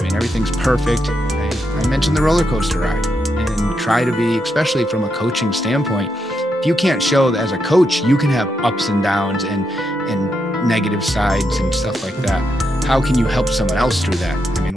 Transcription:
0.00 0.31 F2 loud
0.00 0.64 D3 loud
0.00 0.63 F3 medium
0.00 0.43 A3 medium
0.00 0.63 C4 medium
0.00 4.08 D4 medium
0.00 0.16 F4 medium
0.00 0.42 A4 medium
0.00 2.34 A4 medium
0.00 1.14 C5 medium
0.10 1.68 E4 medium
0.10 closed hi-hat medium
0.21 0.64 F3 medium
0.21 finger snap loud
0.21 snare loud
0.32 0.63 F1 loud
0.43 0.64 A4 medium
0.54 closed hi-hat medium
0.64 1.31 G1 loud
0.64 0.85 D3 medium
0.64 2.37 G3 medium
0.64 2.16 A4 medium
0.64 2.37 B4 medium
0.64 closed hi-hat medium
0.86 1.72 D3 medium
0.86 1.47 D6 medium
0.97 closed hi-hat medium
1.08 2.17 A3 loud
1.08 2.82 B4 medium
1.30 1.58 D2 loud
1.30 3.65 G4 medium
1.30 closed hi-hat medium
1.51 finger snap loud
1.51 snare loud
1.51 closed hi-hat medium
1.57 1.83 G1 loud
1.62 1.90 F4 medium
1.73 2.38 D3 medium
1.84 2.07 G1 loud
1.84 3.42 E4 medium
1.84 closed hi-hat medium
1.95 2.38 G3 loud
2.06 2.16 G2 loud
2.17 2.69 D1 loud
2.17 2.38 A4 medium
2.17 2.37 F6 medium
2.17 closed hi-hat medium
2.38 4.11 D3 medium
2.38 2.59 E3 medium
2.38 4.11 E4 medium
2.38 3.03 A4 loud
2.38 4.11 A4 medium
2.38 closed hi-hat medium
2.60 3.45 E3 medium
2.60 3.43 E6 medium
2.71 3.16 D1 loud
2.71 cross-stick medium
2.71 closed hi-hat medium
2.82 3.91 A3 medium
2.82 4.12 B4 medium
3.04 3.90 A4 medium
3.04 closed hi-hat medium
3.15 3.45 D2 loud
3.25 closed hi-hat medium
3.36 3.64 F4 medium
3.47 3.69 D1 loud
3.47 4.12 E3 medium
3.47 3.88 D6 medium
3.47 cross-stick loud
3.47 closed hi-hat medium
3.58 5.16 E4 medium
3.58 closed hi-hat medium
3.69 4.12 F3 medium
3.90 4.77 A4 medium
3.90 4.11 F6 medium
4.12 5.85 A3 medium
4.12 5.84 C4 medium
4.12 9.30 A4 medium
4.12 4.62 B4 loud
4.12 5.84 E5 medium
4.56 6.29 C5 medium
4.78 5.64 A4 medium
5.10 5.38 F4 medium
5.32 6.90 E4 medium
5.64 5.86 A4 medium
5.86 7.58 F3 medium
5.86 7.58 C4 medium
5.86 11.04 D4 medium
5.86 6.51 A4 loud
6.30 8.10 C5 medium
6.51 7.38 A4 medium
6.84 7.12 F4 medium
7.06 8.64 E4 medium
7.38 7.60 A4 medium
7.60 9.32 G3 medium
7.60 9.12 A4 loud
7.60 9.32 B4 medium
8.04 9.77 B4 medium
8.25 10.61 G4 medium
8.58 8.86 F4 medium
8.80 10.38 E4 medium
9.12 9.34 A4 medium
9.34 11.06 D3 medium
9.34 11.06 F3 medium
9.34 11.06 E4 medium
9.34 9.99 A4 loud
9.78 11.08 B4 medium
10.00 10.86 A4 medium
10.32 10.60 F4 medium
10.54 12.12 E4 medium
10.86 11.73 A4 medium
11.08 11.81 A1 loud
11.08 11.28 C3 loud
11.08 12.80 A3 medium
11.08 12.80 C4 medium
11.08 12.80 A4 medium
11.08 11.58 B4 loud
11.08 12.80 E5 medium
11.08 closed hi-hat medium
11.29 12.15 C3 medium
11.29 11.91 C6 medium
11.41 closed hi-hat medium
11.51 12.60 A3 medium
11.51 13.25 C5 medium
11.73 12.60 A4 medium
11.73 closed hi-hat medium
11.95 finger snap loud
11.95 snare loud
11.95 closed hi-hat medium
12.06 12.34 F4 medium
12.17 12.82 C3 medium
12.28 12.59 A1 loud
12.28 13.86 E4 medium
12.28 closed hi-hat medium
12.39 12.82 E3 medium
12.60 13.87 F1 loud
12.60 12.82 A4 medium
12.60 12.81 E6 medium
12.60 closed hi-hat medium
12.82 13.02 D3 loud
12.82 14.54 F3 medium
12.82 14.54 C4 medium
12.82 14.54 D4 medium
12.82 14.70 A4 medium
12.82 13.47 A4 loud
12.82 closed hi-hat medium
13.04 13.89 D3 medium
13.04 13.65 F6 medium
13.14 closed hi-hat medium
13.25 14.34 A3 medium
13.25 14.70 C5 medium
13.47 14.34 A4 medium
13.47 closed hi-hat medium
13.69 closed hi-hat medium
13.80 14.07 F4 medium
13.91 14.22 F2 loud
13.91 14.54 D3 medium
13.91 cross-stick loud
13.91 closed hi-hat medium
14.01 14.70 E4 medium
14.01 closed hi-hat medium
14.12 14.56 F3 loud
14.12 finger snap loud
14.12 snare loud
14.23 14.55 F1 loud
14.34 14.55 A4 medium
14.45 closed hi-hat medium
14.56 14.70 G1 loud
14.56 14.70 D3 loud
14.56 14.70 A4 loud
14.56 closed hi-hat medium

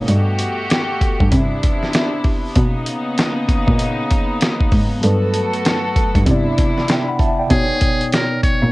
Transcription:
0.00 0.10 B2 medium
0.00 1.28 B2 medium
0.00 0.11 D#4 soft
0.08 0.37 G2 loud
0.08 1.31 A3 medium
0.08 1.31 F#4 medium
0.08 1.31 G4 medium
0.08 closed hi-hat medium
0.39 closed hi-hat medium
0.70 snare loud
0.70 closed hi-hat medium
1.01 kick medium
1.01 closed hi-hat medium
1.20 1.31 G2 medium
1.20 kick loud
1.32 2.54 C3 medium
1.32 1.90 C3 loud
1.32 7.47 B3 medium
1.32 2.54 D4 medium
1.32 2.54 E4 medium
1.32 kick medium
1.32 closed hi-hat loud
1.63 kick medium
1.63 closed hi-hat medium
1.83 snare soft
1.94 snare loud
1.94 closed hi-hat medium
2.24 kick loud
2.24 open hi-hat medium
2.56 2.84 B2 loud
2.56 5.01 C#3 medium
2.56 5.01 A#3 medium
2.56 5.01 D#4 medium
2.56 kick loud
2.56 closed hi-hat medium
2.86 closed hi-hat medium
3.18 snare loud
3.18 closed hi-hat medium
3.49 kick medium
3.49 closed hi-hat medium
3.68 3.78 A#2 medium
3.68 kick medium
3.79 closed hi-hat loud
4.11 kick medium
4.11 closed hi-hat medium
4.41 snare loud
4.41 closed hi-hat medium
4.61 kick medium
4.72 5.00 G#2 medium
4.72 kick loud
4.72 open hi-hat medium
4.98 6.22 G2 medium
4.98 6.23 F#3 medium
5.03 5.31 G2 loud
5.03 6.26 A3 medium
5.03 6.26 F#4 medium
5.03 6.25 A4 medium
5.03 6.26 A4 medium
5.03 6.26 B4 medium
5.03 closed hi-hat medium
5.34 closed hi-hat medium
5.53 closed hi-hat soft
5.65 snare loud
5.65 closed hi-hat medium
5.96 kick loud
5.96 closed hi-hat medium
6.15 6.26 G2 medium
6.15 kick medium
6.15 closed hi-hat medium
6.23 7.46 C3 medium
6.23 7.49 C3 medium
6.23 6.85 C3 loud
6.23 7.48 B3 medium
6.23 7.49 D4 medium
6.23 7.49 E4 medium
6.23 kick medium
6.23 closed hi-hat loud
6.28 7.49 E4 medium
6.28 6.59 D5 medium
6.58 kick medium
6.58 closed hi-hat medium
6.78 snare soft
6.88 7.08 D5 medium
6.88 7.08 G5 medium
6.88 snare loud
6.88 closed hi-hat medium
7.08 7.20 F#5 medium
7.08 7.19 B5 medium
7.19 7.38 E5 medium
7.19 7.38 A5 medium
7.19 kick loud
7.19 closed hi-hat medium
7.39 7.69 D5 medium
7.39 7.68 G5 medium
7.47 8.71 B2 medium
7.47 8.71 B3 medium
7.47 closed hi-hat medium
7.51 7.79 B2 loud
7.51 8.71 D#4 medium
7.51 8.09 G#4 loud
7.51 8.71 C#5 medium
7.51 kick loud
7.81 kick medium
7.81 closed hi-hat medium
8.01 closed hi-hat soft
8.12 8.41 A#4 medium
8.12 snare loud
8.12 closed hi-hat medium
8.43 8.71 C#5 medium
8.43 kick medium
8.43 closed hi-hat medium
8.63 8.71 A#2 medium

